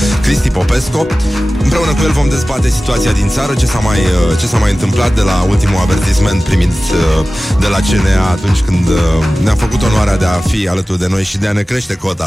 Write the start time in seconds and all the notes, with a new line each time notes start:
Already playing: D#3 G#3 B3 D#4
0.01 G#1 G#3 D#4 F#4 B4, closed hi-hat, mid tom
0.13 D#3, kick, clap, closed hi-hat
0.26 G#3 D#4 F#4 B4, closed hi-hat
0.37 D#2 F#4, kick, open hi-hat
0.50 closed hi-hat
0.62 G#3 C#4 D#4 F#4 B4, kick, clap, closed hi-hat
0.75 B3, closed hi-hat
0.87 mid tom, open hi-hat
1.00 G#3 D#4 F#4 B4, closed hi-hat
1.11 G#3, kick, clap, closed hi-hat
1.24 G#1 G#3 D#4 F#4 B4, closed hi-hat
1.36 D#4, clap, open hi-hat
1.49 B3, closed hi-hat
1.60 G#1 G#3 D#4 F#4 B4, kick, closed hi-hat, maracas
1.74 clap, maracas
1.85 G#1 G#3, open hi-hat
1.98 G#1 G#3 D#4 F#4 B4, clap, closed hi-hat, mid tom, maracas
2.09 D#3, kick, clap, closed hi-hat, maracas
2.23 G#3 D#4 F#4 B4, closed hi-hat, maracas
2.34 D#2 F#4, open hi-hat
2.47 closed hi-hat, maracas
2.59 G#2 G#3 C#4 D#4 F#4 B4, kick, closed hi-hat, maracas
2.72 B3, mid tom, maracas
2.83 D#1, open hi-hat
2.96 G#3 D#4 F#4 B4, closed hi-hat, maracas
3.08 B3, kick, clap, closed hi-hat, maracas
3.21 D#3 G#3 D#4 F#4 B4, maracas
3.32 open hi-hat
3.45 C#4, closed hi-hat, maracas
3.56 G#1 G#3 D#4 F#4 B4, kick, closed hi-hat, maracas
3.70 clap, maracas
3.81 G#1 G#3, open hi-hat
3.94 G#1 G#3 D#4 F#4 B4, closed hi-hat, mid tom, maracas
4.06 D#3, kick, clap, closed hi-hat, maracas
4.19 G#3 D#4 F#4 B4, closed hi-hat, maracas
4.31 D#2 F#4, open hi-hat
4.43 closed hi-hat, maracas
4.55 G#3 C#4 D#4 F#4 B4, kick, clap, closed hi-hat, maracas
4.68 B3, maracas
4.80 mid tom, open hi-hat
4.92 D#2 G#3 D#4 F#4 B4, closed hi-hat, maracas
5.04 B3, kick, clap, closed hi-hat, maracas
5.17 F#1 D#3 G#3 D#4 F#4 B4, maracas
5.29 clap, open hi-hat
5.41 G#1 C#4, closed hi-hat, maracas
5.53 G#1 G#3 D#4 F#4 B4 A#5, kick, closed hi-hat, maracas
5.67 clap, maracas
5.78 G#1 G#3, open hi-hat
5.91 G#1 G#3 D#4 F#4 B4, clap, closed hi-hat, mid tom, maracas
6.03 D#3, kick, clap, closed hi-hat, maracas
6.16 G#3 D#4 F#4 B4, closed hi-hat, maracas
6.27 D#2 F#4, open hi-hat
6.41 closed hi-hat, maracas
6.52 G#2 G#3 C#4 D#4 F#4 B4, kick, closed hi-hat, maracas
6.65 B3, mid tom, maracas
6.76 D#1, open hi-hat
6.90 G#3 D#4 F#4 B4, closed hi-hat, maracas
7.01 B3, kick, clap, closed hi-hat, maracas
7.14 D#3 G#3 D#4 F#4 B4, maracas
7.26 open hi-hat
7.38 C#4, closed hi-hat, maracas
7.50 G#1 G#3 D#4 F#4 B4, kick, closed hi-hat, maracas
7.64 clap, maracas
7.75 G#1 G#3, open hi-hat
7.87 G#1 G#3 D#4 F#4 B4, closed hi-hat, mid tom, maracas
7.99 D#3, kick, clap, closed hi-hat, maracas
8.13 G#3 D#4 F#4 B4, closed hi-hat, maracas
8.24 D#2 F#4, open hi-hat
8.38 closed hi-hat, maracas
8.49 G#3 C#4 D#4 F#4 B4, kick, clap, closed hi-hat, maracas
8.62 B3, maracas
8.74 mid tom, open hi-hat
8.86 D#1 G#3 D#4 F#4 B4, closed hi-hat, maracas
8.97 B3, kick, clap, closed hi-hat, maracas
9.11 D#3, closed hi-hat, maracas
9.22 G#3 D#4 F#4 C#5, clap, open hi-hat
9.36 C#4, closed hi-hat, maracas
9.47 G#1 G#3 D#4 F#4 B4, kick, closed hi-hat, maracas
9.60 clap, maracas
9.72 G#1 G#3, open hi-hat
9.85 G#1 G#3 D#4 F#4 B4, clap, closed hi-hat, mid tom, maracas
9.96 D#3, kick, clap, closed hi-hat, maracas
10.09 G#3 D#4 F#4 B4, closed hi-hat, maracas
10.21 D#2 F#4, open hi-hat
10.34 closed hi-hat, maracas
10.45 G#2 G#3 C#4 D#4 F#4 B4, kick, closed hi-hat, maracas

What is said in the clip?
Cristi Popesco. Împreună cu el vom dezbate situația din țară, ce s-a mai, uh, ce s-a mai întâmplat de la ultimul avertisment primit uh, de la CNA atunci când uh, ne-a făcut onoarea de a fi alături de noi și de a ne crește cota